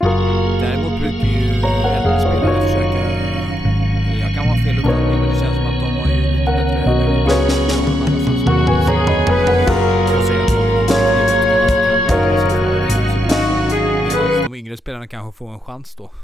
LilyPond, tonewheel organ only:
<<
  \new Staff \with { instrumentName = "Tonewheel organ" } { \time 6/8 \key fis \major \tempo 4. = 50 eis''2. | cis'2.~ | cis'2.~ | cis'2. |
eis''2. | cis'2. | }
  \new Staff \with { instrumentName = "Tonewheel organ" } { \time 6/8 \key fis \major << { <fis gis'>2. | dis2. | <dis cis''>2. | <fis gis'>2. |
<fis gis'>2. | dis2. | } \\ { ais2. | r2. | b2.~ | b2. |
ais2. | r2. | } >> }
>>